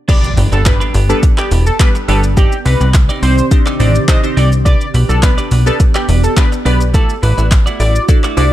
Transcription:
0.08 B3 D4 G4 B4 D5, kick, closed hi-hat, crash, impact, shaker
0.24 shaker
0.37 G1 B3 D4 G4 B4, open hi-hat, shaker
0.52 G1 B3 D4 G4 A4 B4, shaker
0.65 G3 B3 D4 G4 B4, muted clean electric guitar stroke, kick, clap, closed hi-hat, shaker
0.80 B3 D4 G4 B4, shaker
0.94 G1 B3 D4 G4 B4, open hi-hat, shaker
1.09 G3 B3 D4 G4 A4 B4, muted clean electric guitar stroke, shaker
1.23 muted clean electric guitar stroke, kick, closed hi-hat, shaker
1.38 B3 D4 G4 B4, clap, shaker
1.51 E1 B3 D4 G4 B4, open hi-hat, shaker
1.66 A4, muted clean electric guitar stroke, shaker
1.80 G3 B3 D4 G4 B4, muted clean electric guitar stroke, kick, clap, closed hi-hat, shaker
1.95 muted clean electric guitar stroke, shaker
2.08 G1 G3 B3 D4 G4 A4 B4, open hi-hat, shaker
2.23 muted clean electric guitar stroke, shaker
2.37 C3 D#3 C4 D#4 G4 D5, kick, closed hi-hat, shaker
2.52 shaker
2.65 C2 C4 D#4 G4 B4 D5, open hi-hat, shaker
2.81 C2 C4 D#4 G4 D5, shaker
2.94 kick, clap, closed hi-hat, shaker
3.09 C4 D#4 G4 D5, shaker
3.22 C2 C4 D#4 G4 C5 D5, open hi-hat, shaker
3.38 muted clean electric guitar stroke, shaker
3.51 C4 D4 D#4 G4 C5, muted clean electric guitar stroke, kick, closed hi-hat, shaker
3.66 C4 D#4 G4 D5, clap, shaker
3.79 A1 C4 D4 D#4 G4 C5 D5, open hi-hat, shaker
3.95 muted clean electric guitar stroke, shaker
4.08 C4 D4 D#4 G4 C5 D#5, muted clean electric guitar stroke, kick, clap, closed hi-hat, shaker
4.23 C4 D4 D#4 G4 C5, muted clean electric guitar stroke, shaker
4.37 C2 C4 D#4 G4 D5, open hi-hat, shaker
4.52 muted clean electric guitar stroke, shaker
4.65 B3 D4 G4 B4 D5, kick, closed hi-hat, shaker
4.81 shaker
4.94 B1 D4 G4 B4 D5, open hi-hat, shaker
5.09 B1 D4 G4 A4 B4 D5, shaker
5.23 B3 D4 G4 B4 D5, muted clean electric guitar stroke, kick, clap, closed hi-hat, shaker
5.38 D4 G4 B4 D5, shaker
5.51 B1 D4 G4 B4 D5, open hi-hat, shaker
5.66 B3 D4 G4 A4 B4 D5, muted clean electric guitar stroke, shaker
5.80 muted clean electric guitar stroke, kick, closed hi-hat, shaker
5.95 D4 G4 B4 D5, clap, shaker
6.08 E1 D4 G4 B4 D5, open hi-hat, shaker
6.24 A4, muted clean electric guitar stroke, shaker
6.37 B3 D4 G4 B4 D5, muted clean electric guitar stroke, kick, clap, closed hi-hat, shaker
6.52 muted clean electric guitar stroke, shaker
6.65 B1 B3 D4 G4 B4 D5, open hi-hat, shaker
6.80 muted clean electric guitar stroke, shaker
6.94 A3 E4 F#4 A4 D5, kick, closed hi-hat, shaker
7.09 shaker
7.22 A1 A3 E4 F#4 B4 D5, open hi-hat, shaker
7.37 A1 A3 E4 F#4 D5, shaker
7.51 muted clean electric guitar stroke, kick, clap, closed hi-hat, shaker
7.66 A3 E4 F#4 D5, shaker
7.80 A1 A3 E4 F#4 D5, open hi-hat, shaker
7.95 muted clean electric guitar stroke, shaker
8.08 D4 E4 F#4 A4 D5, muted clean electric guitar stroke, kick, closed hi-hat, shaker
8.24 A3 E4 F#4 D5, clap, shaker
8.37 C2 A3 D4 E4 F#4 A4 D5, open hi-hat, shaker

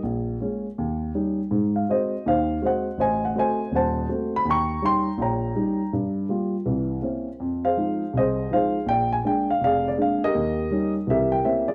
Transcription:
0.03 A#1
0.40 G#3 A#3 C#4
0.78 D#2
1.15 G3 C#4 D#4
1.51 G#2
1.76 F5
1.88 G#3 C4 F#4 C5 D#5
2.26 D#2 D#3 C5 F5
2.61 G#3 C4 F#4
2.65 C5 D#5 F#5
2.98 A1 C5 D#5 G#5
3.25 F#5
3.35 A3 C4 F#4 C5 D#5
3.39 G#5
3.71 D#1 F#5
3.75 C5 A5
4.09 A3 C4 F#4
4.36 B5
4.45 D#2
4.49 G5 A#5 C#6
4.82 G3 C#4 D#4 G5 C6
5.18 A#1 G5
5.22 C#5 A#5
5.55 G3 C#4 D#4
5.93 G2
6.29 G3 A#3 F4
6.66 C2 E3
7.02 A#3 C4 C#4 E4
7.40 F2
7.65 G#4 C5 F5
7.77 F3 G#3 D#4
8.13 C2
8.17 G#4 C5 D#5
8.51 F3 G#3 D#4 G#4 C5 F5
8.86 A#1 D5 G5
9.12 G#5
9.24 G#3 A#3 D4 G5
9.50 F5
9.61 F1 F5
9.65 G#4 D5
9.88 D5
9.97 G#3 A#3 D4
10.02 F5
10.24 G4 A#4 D#5
10.35 D#2
10.71 G3 C#4 D#4
11.07 C2 E3 G4 E5
11.11 A#4
11.32 G5
11.45 A#3 C4 C#4 E4 E5
11.68 F4 G#4 D5

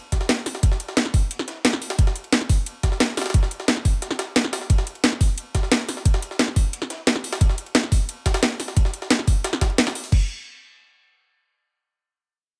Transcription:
0.12 kick, snare, closed hi-hat, ride
0.21 snare
0.29 snare, closed hi-hat, ride
0.46 snare, open hi-hat, ride
0.55 snare
0.63 kick, closed hi-hat, ride
0.72 snare
0.80 closed hi-hat, ride
0.89 snare
0.97 snare, closed hi-hat, ride
1.05 snare
1.14 kick, open hi-hat, ride
1.31 closed hi-hat, ride
1.39 snare
1.48 snare, closed hi-hat, ride
1.65 snare, closed hi-hat, ride
1.73 snare
1.82 open hi-hat, ride
1.90 snare, ride
1.99 kick, closed hi-hat, ride
2.07 snare
2.16 closed hi-hat, ride
2.24 ride
2.33 snare, closed hi-hat, ride
2.41 snare, ride
2.49 kick, open hi-hat
2.66 closed hi-hat, ride
2.83 kick, snare, closed hi-hat, ride
2.92 snare
3.00 snare, closed hi-hat, ride
3.17 snare, open hi-hat, ride
3.21 snare, ride
3.26 snare, ride
3.30 snare, ride
3.34 kick, closed hi-hat, ride
3.43 snare
3.51 closed hi-hat, ride
3.60 snare
3.68 snare, closed hi-hat, ride
3.77 snare
3.85 kick, open hi-hat, ride
4.02 snare, closed hi-hat, ride
4.11 snare
4.19 snare, closed hi-hat, ride
4.36 snare, closed hi-hat, ride
4.44 snare
4.53 snare, open hi-hat, ride
4.61 snare
4.70 kick, closed hi-hat, ride
4.78 snare
4.87 closed hi-hat, ride
4.95 ride
5.04 snare, closed hi-hat, ride
5.12 snare, ride
5.21 kick, open hi-hat
5.38 closed hi-hat, ride
5.55 kick, snare, closed hi-hat, ride
5.63 snare
5.72 snare, closed hi-hat, ride
5.89 snare, open hi-hat, ride
5.97 snare
6.05 kick, closed hi-hat, ride
6.14 snare
6.22 closed hi-hat, ride
6.31 snare
6.39 snare, closed hi-hat, ride
6.48 snare
6.56 kick, open hi-hat, ride
6.73 closed hi-hat, ride
6.82 snare
6.90 snare, closed hi-hat, ride
7.07 snare, closed hi-hat, ride
7.16 snare
7.24 open hi-hat, ride
7.33 snare, ride
7.41 kick, closed hi-hat, ride
7.49 snare
7.58 closed hi-hat, ride
7.66 ride
7.75 snare, closed hi-hat, ride
7.83 snare, ride
7.92 kick, open hi-hat
8.09 closed hi-hat, ride
8.26 kick, snare, closed hi-hat, ride
8.34 snare, ride
8.43 snare, closed hi-hat, ride
8.60 snare, open hi-hat, ride
8.68 snare
8.77 kick, closed hi-hat, ride
8.85 snare
8.94 closed hi-hat, ride
9.02 snare
9.10 snare, closed hi-hat, ride
9.19 snare
9.27 kick, open hi-hat, ride
9.44 snare, closed hi-hat, ride
9.53 snare, ride
9.61 kick, snare, closed hi-hat, ride
9.70 ride
9.78 snare, closed hi-hat, open hi-hat
9.87 snare, ride
9.95 open hi-hat, ride
10.04 open hi-hat
10.12 kick, crash

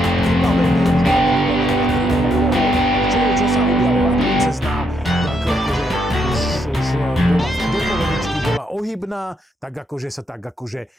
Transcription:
Already playing: F2 C3 F3 A3 C4 F4
0.04 F1, cajon slap
0.23 F1, cajon bass
0.44 A1, cajon bass
0.64 C2, cajon bass
0.86 F1, cajon slap
0.96 cajon slap
1.04 G1 G2 D3 G3 B3 D4 G4, cajon bass
1.27 G1, cajon slap
1.47 G1, cajon slap
1.69 G1, cajon slap
1.89 G1, cajon bass
2.10 B1, cajon bass
2.31 D1, cajon bass
2.52 G1 G2 D3 G3 B3 D4 G4, cajon slap
2.63 cajon slap
2.72 G1 G2 D3 G3 B3 D4 G4, cajon bass
2.94 G1, cajon slap
3.14 G1, cajon slap
3.36 G1, cajon slap
3.57 G1, cajon slap
3.78 B1, cajon slap
3.99 D1, cajon slap
4.20 G1 G2 D3 G3 B3 D4 G4, cajon slap
4.39 C2, cajon slap
4.62 D1 D2, cajon bass
4.84 D1 D2
5.04 F1 F2 F#5, cajon slap
5.26 D1 D2 E5
5.47 A1 A2 D5, cajon bass
5.68 G#1 G#2, cajon bass
5.73 B4
5.90 G1 G2 A4, cajon slap
6.10 D1 D2 F#4, cajon bass
6.32 cajon bass
6.36 D4
6.53 D1 D2
6.74 C2 C3, cajon slap
7.16 F1 F2, cajon bass
7.37 D1 D2 C5
7.57 A1 A2, cajon slap
7.80 D1 D2, cajon bass
8.01 G1 G2, cajon bass
8.22 G1 G2 G4
8.43 A#1 A#2 A4, cajon slap

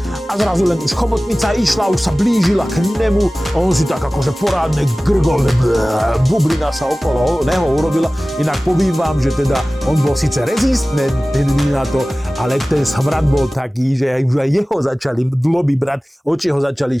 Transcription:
Already playing: A#4 A#5 C6
0.03 F2 A#3 C4 C#4 G#4 C5, snare, closed hi-hat, shaker
0.15 closed hi-hat, open hi-hat
0.30 snare, closed hi-hat, shaker
0.40 A#1, kick, snare, clap, closed hi-hat, shaker
0.55 A#3 C4 C#4 G#4, shaker
0.66 closed hi-hat, open hi-hat
0.81 snare, closed hi-hat, shaker
0.91 A#1 A#3 C4 C#4 G#4, kick, closed hi-hat, shaker
1.06 G#4, shaker
1.17 closed hi-hat, open hi-hat
1.31 A#1 A#3 C4 C#4 G#4 A#4, closed hi-hat, shaker
1.42 kick, snare, clap, closed hi-hat, shaker
1.57 shaker
1.67 A#1 A#3 C4 C#4 G#4, snare, closed hi-hat, open hi-hat
1.82 A#4, snare, shaker
1.92 kick, closed hi-hat, shaker
2.07 F2 A#3 C4 C#4 G#4, snare, closed hi-hat, shaker
2.19 closed hi-hat, open hi-hat
2.33 closed hi-hat, shaker
2.44 A#1, kick, snare, clap, closed hi-hat
2.57 G#3 A#3 C4 C#4 G4, snare, shaker
2.69 closed hi-hat, open hi-hat
2.84 closed hi-hat, shaker
2.95 A#1 A#3 C4 C#4 G#4 C#5, kick, closed hi-hat, shaker
3.09 shaker
3.20 closed hi-hat, open hi-hat
3.34 A#1 A#3 C4 C#4 G#4 A#4, closed hi-hat, shaker
3.45 kick, snare, clap, closed hi-hat, shaker
3.60 shaker
3.71 A#1 A#3 C4 C#4 G#4 A#4, closed hi-hat, open hi-hat
3.86 shaker
3.96 kick, closed hi-hat, shaker
4.11 F2 A#3 C4 C#4 G#4 C#5, snare, closed hi-hat, shaker
4.22 closed hi-hat, open hi-hat
4.36 snare, closed hi-hat, shaker
4.47 A#1, kick, snare, clap, closed hi-hat, shaker
4.62 A#3 C4 C#4 G#4, shaker
4.73 closed hi-hat, open hi-hat
4.87 snare, closed hi-hat, shaker
4.98 A#1 A#3 C4 C#4 G#4, kick, closed hi-hat, shaker
5.13 A#4, shaker
5.24 closed hi-hat, open hi-hat
5.38 A#1 A#3 C4 C#4 G#4 C5, closed hi-hat, shaker
5.49 kick, snare, clap, closed hi-hat, shaker
5.64 shaker
5.74 A#1 A#3 C4 C#4 G#4, snare, closed hi-hat, open hi-hat
5.89 D#5, snare, shaker
5.99 kick, closed hi-hat, shaker
6.14 F2 A#3 C4 C#4 G#4, snare, clap, closed hi-hat, shaker
6.25 closed hi-hat, open hi-hat
6.39 closed hi-hat, shaker
6.50 G#1 A#3 C4 C#4 C5, kick, snare, clap, closed hi-hat, shaker
6.64 G5, snare, shaker
6.76 closed hi-hat, open hi-hat
6.91 closed hi-hat, shaker
7.01 A#1 G3 C4 D#4 G4 D#5 G5 D#6, kick, closed hi-hat, shaker
7.16 shaker
7.27 closed hi-hat, open hi-hat
7.41 A#1 G3 C4 D#4 G4 C5, closed hi-hat, shaker
7.52 kick, snare, clap, closed hi-hat, shaker
7.67 shaker
7.78 A#1 G3 C4 D#4 G4 C5, closed hi-hat, open hi-hat
7.92 shaker
8.03 kick, closed hi-hat, shaker
8.18 F2 G3 C4 D#4 G4 D#5, snare, closed hi-hat, shaker
8.29 closed hi-hat, open hi-hat
8.43 snare, closed hi-hat, shaker
8.54 A#1, kick, snare, clap, closed hi-hat, shaker
8.68 G3 C4 D#4 G4, shaker
8.80 closed hi-hat, open hi-hat
8.93 snare, closed hi-hat, shaker
9.04 A#1 G3 C4 D#4 G4, kick, closed hi-hat, shaker
9.19 C5, shaker
9.30 closed hi-hat, open hi-hat
9.45 A#1 G3 C4 D#4 G4 C5, closed hi-hat, shaker
9.56 kick, snare, clap, closed hi-hat, shaker
9.70 shaker
9.81 A#1 G3 C4 D#4 G4, snare, closed hi-hat, open hi-hat
9.96 C5, snare, shaker
10.07 kick, closed hi-hat, shaker
10.21 F2 G3 C4 D#4 G4, snare, closed hi-hat, shaker
10.32 closed hi-hat, open hi-hat
10.47 closed hi-hat, shaker
10.57 A#1, kick, snare, clap, closed hi-hat, shaker
10.72 G3 C4 D#4 G4 A#4, snare, shaker
10.83 closed hi-hat, open hi-hat
10.98 closed hi-hat, shaker
11.08 A#1 G3 C4 D#4 G4 D#5, kick, closed hi-hat, shaker
11.23 shaker
11.34 closed hi-hat, open hi-hat
11.48 A#1 G3 C4 D#4 G4 C5, closed hi-hat, shaker
11.59 kick, snare, clap, closed hi-hat, shaker
11.74 shaker
11.84 A#1 G3 C4 D#4 G4 C5, snare, closed hi-hat, open hi-hat
11.99 snare, closed hi-hat, shaker
12.10 kick, closed hi-hat, shaker
12.24 F2 G3 C4 D#4 G4 D#5, snare, closed hi-hat, shaker
12.35 snare, closed hi-hat, open hi-hat
12.49 snare, closed hi-hat, shaker
12.61 A#1, kick, snare, clap, closed hi-hat, shaker
12.75 G3 C4 D#4 G4, snare, closed hi-hat, shaker
12.86 closed hi-hat, open hi-hat
13.01 closed hi-hat, shaker
13.11 A#1 G3 C4 D#4 G4, kick, closed hi-hat, shaker
13.26 C5, shaker
13.37 closed hi-hat, open hi-hat
13.51 A#1 G3 C4 D#4 G4 C5, closed hi-hat, shaker

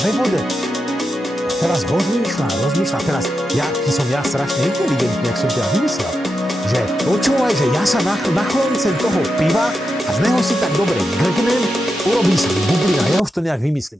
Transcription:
Already playing: F#3 B3 D#4 F#4 G#4 D#5, riser
0.00 open hi-hat, shekere
0.13 C#4, closed hi-hat, shekere
0.25 F#3 B3 D#4 G#4, snare, closed hi-hat, shekere
0.38 C#5, closed hi-hat, shekere
0.50 C#4 A#4, open hi-hat, shekere
0.63 snare, shekere
0.75 C#5, closed hi-hat, shekere
0.88 C#4, closed hi-hat, shekere
1.00 F#3 B3 D#4 G#4 B4, snare, open hi-hat, shekere
1.13 C#5, closed hi-hat, shekere
1.25 C#4, snare, closed hi-hat, shekere
1.37 closed hi-hat, shekere
1.50 C#5, open hi-hat, shekere
1.62 C#4, open hi-hat, shekere
1.75 closed hi-hat, shekere
1.87 C#5, closed hi-hat, shekere
2.00 C#4, snare, open hi-hat, shekere
2.13 closed hi-hat, shekere
2.25 F3 G#3 C#4 F4 G#4 C#5 F5, snare, closed hi-hat, shekere
2.38 C#4, closed hi-hat, shekere
2.50 open hi-hat, shekere
2.62 C#5, closed hi-hat, shekere
2.75 C#4, closed hi-hat, shekere
2.88 closed hi-hat, shekere
3.00 F3 G#3 C#4 G#4 B4 C#5, snare, open hi-hat, shekere
3.13 C#4, closed hi-hat, shekere
3.25 snare, closed hi-hat, shekere
3.38 C#5, closed hi-hat, shekere
3.50 C#4 A#4, open hi-hat, shekere
3.63 snare, shekere
3.75 C#5, closed hi-hat, shekere
3.88 C#4, closed hi-hat, shekere
4.00 snare, open hi-hat, shekere
4.12 C#5, closed hi-hat, shekere
4.25 F3 G#3 C#4 G#4 A#4, snare, closed hi-hat, shekere
4.38 closed hi-hat, shekere
4.50 C#5, open hi-hat, shekere
4.63 C#4, snare, closed hi-hat, shekere
4.74 closed hi-hat, shekere
4.88 C#5, closed hi-hat, shekere
4.99 F3 G#3 C#4 G#4 D#5, snare, open hi-hat, shekere
5.13 closed hi-hat, shekere
5.25 C#5, snare, closed hi-hat, shekere
5.37 C#4, closed hi-hat, shekere
5.50 open hi-hat, shekere
5.63 C#5, open hi-hat, shekere
5.75 C#4, closed hi-hat, shekere
5.88 closed hi-hat, shekere
5.99 C#5, snare, open hi-hat, shekere
6.12 C#4, closed hi-hat, shekere
6.25 F#3 B3 D#4 F#4 B4 D#5, snare, closed hi-hat, shekere
6.38 C#5, closed hi-hat, shekere
6.50 C#4, snare, open hi-hat, shekere
6.62 closed hi-hat, shekere
6.74 C#5, snare, closed hi-hat, shekere
6.88 C#4, closed hi-hat, shekere
6.99 F#3 B3 D#4 B4 C#5, snare, open hi-hat, shekere
7.13 C#5, closed hi-hat, shekere
7.24 C#4, snare, closed hi-hat, shekere
7.38 closed hi-hat, shekere
7.50 B4 C#5, snare, open hi-hat, shekere
7.63 C#4, closed hi-hat, shekere
7.74 snare, closed hi-hat, shekere
7.87 C#5, closed hi-hat, shekere
8.00 C#4, snare, open hi-hat, shekere
8.13 closed hi-hat, shekere
8.24 F#3 B3 D#4 B4 C#5, snare, closed hi-hat, shekere
8.38 C#4, closed hi-hat, shekere
8.50 C#5, snare, open hi-hat, shekere
8.63 C#5, closed hi-hat, shekere
8.75 C#4, snare, closed hi-hat, shekere
8.88 closed hi-hat, shekere
8.99 F#3 B3 D#4 B4 C#5 D#5, snare, open hi-hat, shekere
9.13 C#4, closed hi-hat, shekere
9.24 snare, closed hi-hat, shekere
9.38 C#5, closed hi-hat, shekere
9.49 C#4, snare, open hi-hat, shekere
9.63 open hi-hat, shekere
9.74 C#5, snare, closed hi-hat, shekere
9.88 C#4, closed hi-hat, shekere
10.00 snare, open hi-hat, shekere
10.13 C#5, closed hi-hat, shekere
10.24 F#3 A#3 C#4 F#4 G#4 C#5, snare, closed hi-hat, shekere
10.38 snare, closed hi-hat, shekere
10.50 C#5, snare, open hi-hat, shekere
10.63 C#4, snare, shekere
10.74 snare, closed hi-hat, shekere
10.88 C#5, snare, closed hi-hat, shekere
11.00 F#3 A#3 C#4 G#4 A#4, snare, open hi-hat, shekere
11.13 snare, shekere
11.25 C#5, snare, closed hi-hat, shekere
11.38 C#4, snare, closed hi-hat, shekere
11.49 A#4, snare, open hi-hat, shekere
11.63 C#5, snare, shekere
11.75 C#4, snare, closed hi-hat, shekere
11.88 snare, closed hi-hat, shekere
12.00 C#5, snare, open hi-hat, shekere
12.13 C#4, snare, shekere
12.25 F#3 A#3 C#4 G#4 D#5, snare, closed hi-hat, shekere
12.31 snare
12.38 C#5, snare, closed hi-hat, shekere
12.44 snare
12.50 C#4 F#4, snare, open hi-hat, shekere
12.56 snare
12.63 snare, closed hi-hat, shekere
12.69 snare
12.75 C#5, snare, closed hi-hat, shekere
12.81 snare
12.88 C#4, snare, closed hi-hat, shekere
12.94 snare
13.00 F#3 A#3 C#4 F#4 G#4, snare, open hi-hat, shekere
13.06 snare
13.13 C#5, snare, closed hi-hat, shekere

